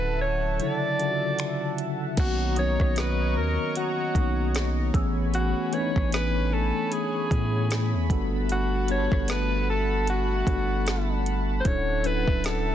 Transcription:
Already playing: 808-style bass D1, tine electric piano D3 F#3 C#4 E4, analog synth pad A4 E5 F#5 A5, alto saxophone B4
0.21 alto saxophone C#5
0.59 tine electric piano C#3 D3 F#3 E4, alto saxophone D5, closed hi-hat
0.99 tine electric piano C#3 D3 F#3 F4, closed hi-hat
1.07 tine electric piano F#4
1.39 finger snap, closed hi-hat
1.78 closed hi-hat
2.17 808-style bass B1, tine electric piano D#3 A#3 B3 C#4 F#4, alto saxophone F#4, analog synth pad C#5 D#5 A#5 C#6, kick, closed hi-hat, crash
2.56 tine electric piano D#3 F#3 B3 C#4 F#4, alto saxophone C#5, celesta D#6, closed hi-hat
2.80 808-style bass B1, kick, cross-stick
2.96 alto saxophone B4, snare, closed hi-hat
3.36 808-style bass D#2, alto saxophone A#4
3.75 alto saxophone F#4, closed hi-hat
4.15 808-style bass B1, tine electric piano D#3 A#3 B3 C#4 D#4, kick, closed hi-hat
4.55 snare, closed hi-hat
4.93 808-style bass A1, tine electric piano E3 A3 B3 C#4 G#4, analog synth pad A3 C#5 G#5 B5, celesta E6, kick, closed hi-hat
5.34 alto saxophone F#4, closed hi-hat
5.72 tine electric piano E3 A3 B3 C#4 D4, alto saxophone C#5, closed hi-hat
5.81 tine electric piano D#4
5.96 808-style bass A1, kick, cross-stick
6.12 alto saxophone B4, snare, closed hi-hat
6.53 alto saxophone A4
6.92 alto saxophone G#4, closed hi-hat
7.31 808-style bass A2, tine electric piano E3 A3 B3 C#4 G#4, kick, closed hi-hat
7.71 snare, closed hi-hat
7.94 808-style bass E2
8.10 808-style bass G1, tine electric piano G3 B3 D4 F#4 A4, analog synth pad F#5 A5, kick, closed hi-hat
8.49 alto saxophone F#4, closed hi-hat
8.88 tine electric piano G3 B3 D4 F#4 G4, alto saxophone C#5, closed hi-hat
8.98 tine electric piano A4
9.12 808-style bass G1, kick, cross-stick
9.28 alto saxophone B4, snare, closed hi-hat
9.70 alto saxophone A4
10.07 alto saxophone F#4, closed hi-hat
10.47 808-style bass G1, tine electric piano G3 B3 D4 F#4 A4, kick, closed hi-hat
10.87 snare, closed hi-hat
11.26 closed hi-hat
11.61 alto saxophone C5
11.65 808-style bass D1, tine electric piano F#3 C#4 D4 E4 A4, analog synth pad A4 E5 A5, alto saxophone C#5, kick, closed hi-hat
12.04 tine electric piano F#3 C#4 D4 E4 B4, alto saxophone B4, closed hi-hat
12.28 808-style bass D1, kick
12.44 alto saxophone A4, snare, closed hi-hat

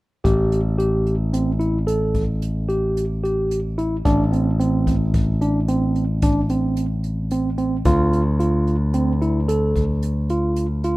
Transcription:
0.24 picked electric bass A1, tine electric piano G4, kick, closed hi-hat
0.52 closed hi-hat
0.79 tine electric piano G4, closed hi-hat
1.06 closed hi-hat
1.33 tine electric piano C4, closed hi-hat
1.59 tine electric piano E4, closed hi-hat
1.87 tine electric piano A4, closed hi-hat
2.14 kick, closed hi-hat
2.42 closed hi-hat
2.69 tine electric piano G4, closed hi-hat
2.97 closed hi-hat
3.24 tine electric piano G4, closed hi-hat
3.51 closed hi-hat
3.78 tine electric piano E4, closed hi-hat
4.05 picked electric bass A1, tine electric piano D4, kick, closed hi-hat
4.32 tine electric piano C4, closed hi-hat
4.60 tine electric piano C4, closed hi-hat
4.87 kick, closed hi-hat
5.14 kick, closed hi-hat
5.41 tine electric piano D4, closed hi-hat
5.68 tine electric piano C4, closed hi-hat
5.95 closed hi-hat
6.22 tine electric piano D4, kick, closed hi-hat
6.49 tine electric piano C4, closed hi-hat
6.77 closed hi-hat
7.04 closed hi-hat
7.31 tine electric piano C4, closed hi-hat
7.58 tine electric piano C4, closed hi-hat
7.85 picked electric bass D2, tine electric piano F4, kick, closed hi-hat
8.13 closed hi-hat
8.40 tine electric piano F4, closed hi-hat
8.67 closed hi-hat
8.94 tine electric piano C4, closed hi-hat
9.22 tine electric piano E4, closed hi-hat
9.48 tine electric piano A4, closed hi-hat
9.76 kick, closed hi-hat
10.02 closed hi-hat
10.29 tine electric piano F4, closed hi-hat
10.56 closed hi-hat
10.84 tine electric piano F4, closed hi-hat

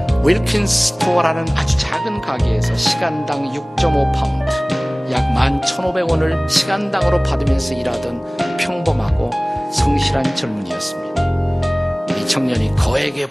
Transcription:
Already playing: fm electric piano C3 F3 A4 C#5 D#5, harmonium D#3 F3, grand piano F5
0.07 fingered electric bass A#1, fm electric piano A#2 A#3 G#4 C5, harmonium G#3 A#3 F4, kick, closed hi-hat
0.11 fm electric piano C#5
0.55 closed hi-hat
0.99 fm electric piano A#2 A#3 G#4 C5 D#5, grand piano G#5, snare, closed hi-hat
1.47 fingered electric bass C#2, closed hi-hat
1.70 kick
1.93 grand piano A#5, closed hi-hat
2.17 muted fingered electric bass stroke
2.38 fingered electric bass A#1, fm electric piano A#2 A#3 G#4 C5, kick, closed hi-hat
2.42 fm electric piano D#5
2.64 cross-stick
2.86 grand piano G#5, snare, closed hi-hat
3.32 closed hi-hat
3.76 fingered electric bass C2, fm electric piano C3 C4 G4 A#4, harmonium C3 D#3 G3 D#4, grand piano G5, closed hi-hat
3.80 fm electric piano D#5
4.25 closed hi-hat
4.41 grand piano D5
4.47 grand piano D#5, cross-stick
4.68 fm electric piano C3 C4 G4 A#4, snare, closed hi-hat
4.72 fm electric piano C5
5.16 fingered electric bass C#2, grand piano G5, closed hi-hat
5.39 kick
5.62 grand piano F5, closed hi-hat
5.86 muted fingered electric bass stroke
6.07 fingered electric bass D#2, fm electric piano C3 C4 G4 A#4, closed hi-hat
6.11 fm electric piano D5
6.17 fm electric piano D#5
6.31 grand piano D#5
6.55 snare, closed hi-hat
7.01 fingered electric bass C2, grand piano D#5, closed hi-hat
7.45 fingered electric bass F1, fm electric piano F3 C4 G4 G#4 D#5, harmonium F3 G#3 D#4, synth bell D#5, kick, closed hi-hat
7.94 closed hi-hat
8.38 fm electric piano F3 C4 F4 G#4 D#5, grand piano F5, snare, closed hi-hat
8.86 fingered electric bass G#1, closed hi-hat
9.08 kick
9.32 grand piano G#5, closed hi-hat
9.56 muted fingered electric bass stroke
9.76 fingered electric bass G1, fm electric piano F3 C4 F4 G#4, grand piano G#5, kick, closed hi-hat
9.80 fm electric piano A#4
10.02 cross-stick
10.24 synth bell D#5, snare, closed hi-hat
10.70 grand piano D#5, closed hi-hat
11.15 fingered electric bass F1, fm electric piano F3 C4 G4 G#4, grand piano F5, closed hi-hat
11.19 fm electric piano F5
11.62 grand piano D#5, closed hi-hat
12.07 fm electric piano F3 C4 G4 G#4, snare, closed hi-hat
12.11 fm electric piano D#5
12.55 fingered electric bass G1, closed hi-hat
12.78 kick
13.01 closed hi-hat

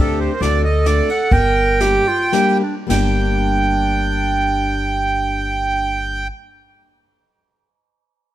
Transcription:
Already playing: steel-string acoustic guitar A3 C4 D4 G4, clarinet G4
0.00 upright bass D2, accordion A4
0.19 accordion C5
0.33 clarinet A#4
0.40 upright bass D2, steel-string acoustic guitar A3 C4 D4 F#4, clarinet A4, accordion D5, snare, ride
0.64 accordion D#5
0.85 steel-string acoustic guitar A3 C4 D4 F#4, accordion D5, snare, ride
1.09 accordion F#5, ride
1.31 upright bass G1, clarinet A#4, accordion G5, kick, ride
1.80 steel-string acoustic guitar G3 A#3 D4 G4, clarinet G4, snare, ride
2.08 clarinet F4
2.32 steel-string acoustic guitar G3 A#3 D4 G4, clarinet G4, snare, ride
2.63 clarinet D4
2.87 upright bass G1, steel-string acoustic guitar G3 A#3 D4, clarinet D4, accordion G5, snare, crash
2.91 steel-string acoustic guitar G4

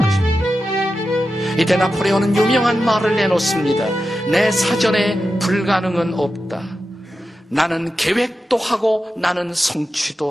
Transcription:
Already playing: analog synth pad C3 E3 G3 E4
0.00 808-style bass G2, violin section G4
0.21 808-style bass D#2, violin section A4
0.42 violin section B4
0.64 analog synth pad B2 E3 G3 E4, violin section G4
0.96 violin section A4
1.07 violin section B4
1.29 violin section A4
1.71 violin section G4
1.92 violin section A4
2.35 violin section G4
2.67 violin section A4
2.78 violin section B4
3.00 violin section A4
3.42 violin section G4
3.64 violin section A4
3.85 violin section B4
4.07 analog synth pad B2 F#3 G3 E4, violin section B4

